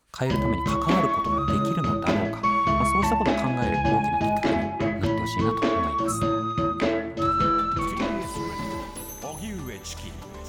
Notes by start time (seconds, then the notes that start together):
0.26 G#3 A#5, kick, closed hi-hat
0.30 C#2 E4 C#5 B5
0.66 G#3 E4 C#5 C#6, kick, snare, closed hi-hat
0.88 G#3 E4 G#4 C#5 E5, finger snap, snare, closed hi-hat
1.08 snare
1.25 D#2 G#3 E4 C#5, closed hi-hat
1.38 C#2 D#6
1.48 C#3 G#3 E4 C#5, kick, closed hi-hat
1.84 G#1 G#3 E4 C#5, kick, closed hi-hat
2.07 A1 G#3 E4 G#4 C#5 E5, finger snap, snare, closed hi-hat
2.25 closed hi-hat
2.43 B1 G#3 E4 C#5 C#6, closed hi-hat
2.67 C#2 G#3 E4 E5, kick, closed hi-hat
3.02 G#3 E4 C#5 A5, kick, closed hi-hat
3.25 G#3 E4 G#4 C#5 E5 G#5, finger snap, snare, closed hi-hat
3.45 snare
3.61 D#2 G#3 E4 B4, kick, closed hi-hat
3.74 C#2, closed hi-hat
3.84 C#3 G#3 E4 C#5, kick, closed hi-hat
4.20 G#1 G#3 E4 D#5, kick, closed hi-hat
4.43 F#1 G#3 E4 F#4 G#4 C#5 E5, finger snap, snare, closed hi-hat
4.62 closed hi-hat
4.80 G#1 G#3 E4 G#4 C#5 E5, kick, closed hi-hat
5.03 A1 A3 E4 C#5 B5, kick, closed hi-hat
5.39 A3 E4 A4 C#6, kick, snare, closed hi-hat
5.62 A3 E4 A4 C#5 E5, finger snap, snare, closed hi-hat
5.82 snare
5.98 B1 A3 E4 C#5, closed hi-hat
6.07 A1 E6
6.12 D#6
6.21 A2 A3 E4 C#5, kick, closed hi-hat
6.57 E2 A3 E4 C#5, kick, closed hi-hat
6.80 E1 A3 E4 A4 C#5 E5, finger snap, snare, closed hi-hat
7.16 F#1 A3 E4 C#5 E6, closed hi-hat
7.39 E1 G#3 E4 B4, kick, closed hi-hat
7.76 G#3 E4 B4 C#6, kick, snare, closed hi-hat
7.99 G#3 E4 G#4 B4 E5 B5, finger snap, snare, closed hi-hat
8.19 snare
8.35 F#1 G#3 E4 G#4, kick, closed hi-hat
8.48 E1
8.58 E2 G#3 E4 C#5, kick, snare
8.78 snare
8.94 B1 G#3 E4 B4, snare
9.08 snare
9.18 E1 G#3 E4 F#4 G#4 B4 E5, finger snap, snare
9.38 snare
9.55 F#1 G#3 E4 F#4 G#4 B4 E5, snare
9.67 snare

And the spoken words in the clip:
変えるために関わることができるのだろうか、まあ、そうしたことを考える大きなきっかけになってほしいなと思います。TBS Radio 荻上チキ